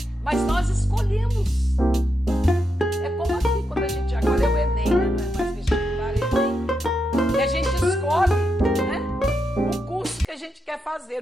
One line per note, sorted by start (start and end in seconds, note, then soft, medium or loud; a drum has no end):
0.00 0.45 A#1 medium
0.00 closed hi-hat medium
0.32 0.47 A#3 medium
0.32 0.47 D4 medium
0.32 0.47 F4 medium
0.32 0.47 G4 medium
0.32 open hi-hat soft
0.48 1.42 G1 medium
0.48 kick soft
0.48 open hi-hat soft
0.97 closed hi-hat soft
1.30 open hi-hat soft
1.46 2.40 C2 medium
1.46 kick soft
1.46 open hi-hat soft
1.78 1.93 A#3 medium
1.78 1.93 C4 medium
1.78 1.94 E4 medium
1.78 1.94 G4 medium
1.94 closed hi-hat medium
2.27 2.42 G#3 medium
2.27 2.42 C4 medium
2.27 2.42 D#4 medium
2.27 2.42 G#4 medium
2.27 open hi-hat soft
2.44 3.37 F2 medium
2.44 kick soft
2.44 open hi-hat soft
2.48 2.56 F4 medium
2.81 3.29 G#4 medium
2.92 closed hi-hat medium
3.25 kick soft
3.25 open hi-hat soft
3.29 3.34 F4 medium
3.40 3.86 C2 medium
3.40 kick soft
3.40 open hi-hat soft
3.45 3.53 A#4 medium
3.77 4.21 G4 medium
3.89 4.35 C2 medium
3.89 closed hi-hat medium
4.22 4.36 G#3 medium
4.22 4.37 C4 medium
4.22 4.37 D4 medium
4.22 4.37 F4 medium
4.22 open hi-hat soft
4.27 4.41 G#4 medium
4.38 5.31 A#1 medium
4.38 kick soft
4.38 open hi-hat soft
4.43 4.86 A#4 medium
4.85 5.15 G#3 medium
4.85 5.16 C4 medium
4.85 5.16 D4 medium
4.85 5.16 F4 medium
4.85 closed hi-hat medium
4.91 5.39 G4 medium
5.18 open hi-hat soft
5.34 6.12 F1 medium
5.34 kick soft
5.34 open hi-hat soft
5.39 5.48 F4 medium
5.67 kick medium
5.67 ride medium
5.72 6.20 G#4 medium
6.16 6.31 A#2 medium
6.16 open hi-hat soft
6.22 6.35 C5 medium
6.31 7.25 D#2 medium
6.31 6.62 A#3 medium
6.31 6.62 C#4 medium
6.31 6.62 F4 medium
6.31 6.62 G4 medium
6.31 kick soft
6.31 open hi-hat soft
6.36 6.44 C#5 loud
6.69 6.74 C5 medium
6.80 closed hi-hat medium
6.86 7.14 A#4 medium
7.12 7.27 A#3 medium
7.12 7.28 C#4 medium
7.12 7.28 E4 medium
7.12 7.28 A#4 medium
7.12 open hi-hat soft
7.18 7.32 C5 loud
7.29 7.75 C2 medium
7.29 kick soft
7.29 open hi-hat soft
7.34 7.66 C#5 loud
7.62 7.80 C5 medium
7.62 snare soft
7.77 8.23 F#2 medium
7.77 closed hi-hat medium
7.82 8.30 G4 medium
8.10 open hi-hat soft
8.26 8.87 F2 medium
8.26 kick soft
8.26 open hi-hat soft
8.31 8.62 G#4 medium
8.59 9.21 G#3 medium
8.59 9.21 C4 medium
8.59 9.21 D#4 medium
8.59 9.21 G4 medium
8.59 kick soft
8.65 8.78 A#4 medium
8.75 9.21 C5 medium
8.75 closed hi-hat medium
8.92 9.07 D#2 medium
9.09 9.23 C2 medium
9.22 10.17 A#1 medium
9.22 9.25 C#5 medium
9.22 kick soft
9.22 open hi-hat soft
9.28 10.03 D5 medium
9.56 9.71 G#3 medium
9.56 9.71 C4 medium
9.56 9.71 D4 medium
9.56 9.71 G4 medium
9.72 closed hi-hat medium
10.05 snare soft
10.05 open hi-hat soft
10.20 10.25 D#2 medium
10.20 kick soft
10.20 ride medium